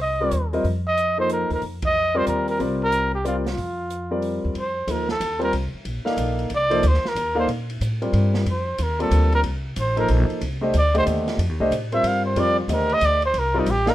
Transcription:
Already playing: upright bass C2
0.02 trumpet D#5
0.20 grand piano G3 C4 F4 A#4 D5
0.31 upright bass D#2, closed hi-hat
0.53 grand piano G3 C4 F4 A#4 D#5, open hi-hat
0.64 upright bass F2, open hi-hat
0.87 trumpet D#5
0.97 closed hi-hat
1.17 grand piano F3 A#3 D#4 A4 C5, trumpet C5
1.29 trumpet A#4, closed hi-hat
1.50 upright bass D#2, trumpet A#4, open hi-hat
1.62 upright bass F2, open hi-hat
1.82 trumpet D#5, kick, ride
2.14 grand piano G3 C4 F4 A#4 D5, trumpet C5
2.27 upright bass D#2, trumpet A#4, closed hi-hat
2.48 trumpet A#4, open hi-hat
2.59 upright bass C2, grand piano G3 C4 F4 A#4 D5, open hi-hat
2.84 trumpet A#4
2.92 closed hi-hat
3.15 trumpet G4
3.24 grand piano G3 C4 F4 A#4 D5, trumpet F4, closed hi-hat
3.46 trumpet F4, snare, open hi-hat
3.58 upright bass F2, open hi-hat
3.90 closed hi-hat
4.11 grand piano G3 C4 F4 A#4 D5
4.22 open hi-hat
4.45 upright bass D#2
4.55 upright bass F2, ride
4.60 trumpet C5
4.87 upright bass D2, grand piano F3 A#3 D#4 A4 C5, trumpet A#4, hi-hat pedal, ride
5.09 trumpet A4, snare
5.20 upright bass D#2, hi-hat pedal, ride
5.39 grand piano G3 C4 F4 A#4 C5, ride
5.43 trumpet A#4
5.53 upright bass C2, ride
5.74 muted upright bass stroke
5.85 upright bass A#1, ride
6.05 grand piano A#3 D#4 A4 D5 F5, snare
6.17 upright bass A#1, hi-hat pedal, ride
6.39 ride
6.50 upright bass C2, ride
6.55 trumpet D5
6.70 grand piano F3 A#3 D#4 A4 C5, ride
6.83 upright bass D2, hi-hat pedal, ride
6.87 trumpet C5
6.94 snare
7.04 muted upright bass stroke, snare
7.08 trumpet A#4
7.15 upright bass D#2, hi-hat pedal, ride
7.35 grand piano A#3 D#4 A4 D5 F5
7.39 trumpet C5
7.47 upright bass A#2, ride
7.70 ride
7.81 upright bass A2, hi-hat pedal, ride
8.02 grand piano G3 C4 F4 A#4 D5, ride
8.13 upright bass G2, ride
8.34 snare
8.46 upright bass F2, ride
8.51 trumpet C5
8.78 upright bass D#2, hi-hat pedal, ride
8.83 trumpet A#4
8.99 grand piano G3 A#3 C4 F4 D5, trumpet A4, ride
9.11 upright bass D2, hi-hat pedal, ride
9.32 trumpet A#4, ride
9.43 upright bass C2, ride
9.76 upright bass A1, hi-hat pedal, ride
9.80 trumpet C5
9.96 grand piano F3 A#3 D#4 A4 C5, trumpet A#4, ride
10.08 upright bass A#1, ride
10.30 muted upright bass stroke, ride
10.41 upright bass C2, ride
10.61 grand piano A3 D4 G4 C5 D#5
10.74 upright bass D2, hi-hat pedal, ride
10.78 trumpet D5
10.94 grand piano D3 A3 G4 C5 D#5, trumpet C5, ride
11.07 upright bass D#2, hi-hat pedal, ride
11.27 snare, ride
11.38 upright bass F2, ride
11.49 upright bass D#2
11.60 upright bass C2, grand piano A3 D4 G4 C5 D#5
11.71 upright bass A2, hi-hat pedal, ride
11.92 grand piano G3 C4 F4 A#4 C5, trumpet E5, ride
12.04 upright bass G2, trumpet F5, ride
12.26 trumpet C5
12.36 upright bass F2, grand piano G3 C4 F4 A#4 D5, trumpet D5, ride
12.60 trumpet F4
12.68 upright bass D#2, grand piano D3 A3 G4 C5 D#5, hi-hat pedal, ride
12.73 trumpet A#4
12.89 ride
12.94 trumpet D#5
13.01 upright bass D2, hi-hat pedal, ride
13.06 trumpet D5
13.22 trumpet C5, ride
13.34 upright bass C2, ride
13.39 trumpet A#4
13.54 grand piano G3 C4 F4 A#4 D5
13.59 trumpet D#4
13.66 upright bass A1, hi-hat pedal, ride
13.71 trumpet G4
13.86 grand piano A#3 D#4 A4 D5 F5, trumpet A#4, snare, ride

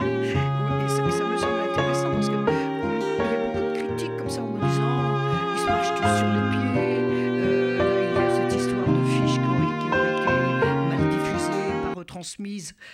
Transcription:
Already playing: steel-string acoustic guitar A#2 D#3 G#3
0.01 steel-string acoustic guitar C#4, viola G4
0.34 steel-string acoustic guitar C#3 G#4, viola G#4
0.70 steel-string acoustic guitar C#4
1.05 steel-string acoustic guitar F3
1.41 steel-string acoustic guitar G#4, grand piano C#5
1.76 steel-string acoustic guitar C#3, grand piano F4 G#4 C#5
2.12 steel-string acoustic guitar G#3
2.47 steel-string acoustic guitar D#3 G4, grand piano C#4 G4 A#4, viola A#4
2.83 steel-string acoustic guitar F4
3.00 steel-string acoustic guitar G4
3.18 steel-string acoustic guitar A#3, grand piano G4 A#4 C#5
3.54 steel-string acoustic guitar G4
3.89 steel-string acoustic guitar A#2
4.26 steel-string acoustic guitar C#4
4.59 steel-string acoustic guitar C#3 F4, viola G#4
4.98 steel-string acoustic guitar C#4
5.32 steel-string acoustic guitar F3
5.67 steel-string acoustic guitar F4, grand piano F5
6.02 steel-string acoustic guitar G#2, grand piano G#4 C5 F5
6.38 steel-string acoustic guitar C4
6.72 steel-string acoustic guitar B2 G3 B3 D4, viola G4
6.77 steel-string acoustic guitar F4
7.09 steel-string acoustic guitar D4
7.44 steel-string acoustic guitar G3
7.79 steel-string acoustic guitar F4, grand piano D5
8.15 steel-string acoustic guitar B2, grand piano F4 G4 D5
8.51 steel-string acoustic guitar B3
8.86 steel-string acoustic guitar C3 D#3 A#3 D#4 G4, viola F4
9.22 steel-string acoustic guitar D#4
9.57 steel-string acoustic guitar D#3
9.92 steel-string acoustic guitar G4, grand piano C5
10.27 steel-string acoustic guitar C3, grand piano C5
10.62 steel-string acoustic guitar C#3, grand piano C#4 G4 A#4
10.98 steel-string acoustic guitar D#3 G4, viola D#4
11.34 steel-string acoustic guitar F4
11.52 steel-string acoustic guitar G4
11.69 steel-string acoustic guitar A#3, viola C#4

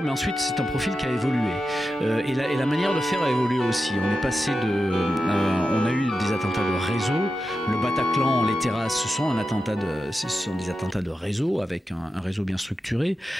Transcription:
Already playing: alto saxophone A4
0.04 baritone saxophone D3, tenor saxophone F#4, clarinet F#5
0.83 clarinet E5
1.22 tenor saxophone D4, alto saxophone A4, clarinet F#5
2.42 baritone saxophone D3, tenor saxophone F#4, alto saxophone B4, clarinet B5
2.81 tenor saxophone F#4, alto saxophone B4
3.20 tenor saxophone F#4, alto saxophone B4
3.59 baritone saxophone D#2, tenor saxophone F#4, alto saxophone B4, clarinet A5
4.02 tenor saxophone F#4, alto saxophone B4
4.46 tenor saxophone F#4, alto saxophone B4, clarinet G5
4.90 baritone saxophone E2, tenor saxophone G4, alto saxophone B4, clarinet E6
5.33 tenor saxophone G4, alto saxophone B4
5.71 tenor saxophone G4, alto saxophone B4
6.09 baritone saxophone F#2, tenor saxophone F#4, alto saxophone A#4, clarinet D6
6.53 tenor saxophone F#4, alto saxophone A#4
7.00 tenor saxophone F#4, alto saxophone A#4, clarinet F#5
7.49 baritone saxophone E2, tenor saxophone F#4, alto saxophone A#4, clarinet C#6
7.97 tenor saxophone F#4, alto saxophone A#4
8.41 tenor saxophone F#4, alto saxophone A#4
8.85 baritone saxophone D2, tenor saxophone F#4, alto saxophone B4, clarinet B5
9.31 tenor saxophone F#4, alto saxophone B4
9.76 tenor saxophone F#4, alto saxophone B4, clarinet A5
10.23 baritone saxophone F#2, tenor saxophone F#4, alto saxophone C#5, clarinet A#5
10.70 tenor saxophone F#4, alto saxophone C#5

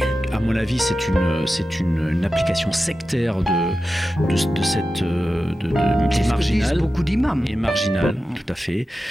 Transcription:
Already playing: upright bass C2, grand piano C3 G#3 A#3 E4 D5
0.01 grand piano C5
0.79 grand piano A#4
1.13 upright bass E2, grand piano C5
2.32 grand piano E5
3.41 upright bass F2
3.46 grand piano G#5
4.16 grand piano D#3 G#3
4.24 grand piano C4 F4
4.62 grand piano G5
5.36 muted upright bass stroke
5.70 upright bass C2, grand piano G#3
5.75 grand piano D#4 F5
7.25 upright bass D#2
7.63 upright bass F2
7.68 grand piano D5
8.01 upright bass A#1, grand piano C#3 G#3 A#3 F4 C5

